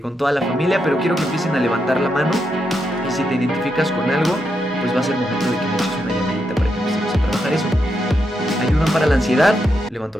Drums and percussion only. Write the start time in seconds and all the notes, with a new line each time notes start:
1.18 snare, clap
2.34 snare
2.72 snare, clap
4.26 snare, clap
5.41 snare
5.80 snare, clap
6.57 kick
7.15 kick
7.34 snare, clap
7.72 kick
8.11 kick
8.49 snare
8.68 kick
8.88 snare, clap
9.07 kick
9.64 kick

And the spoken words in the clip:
con toda la familia, pero quiero que empiecen a levantar la mano. Y si te identificas con algo, pues va a ser momento de que me eches una llamadita para que empecemos a trabajar eso. Ayudan para la ansiedad, levanto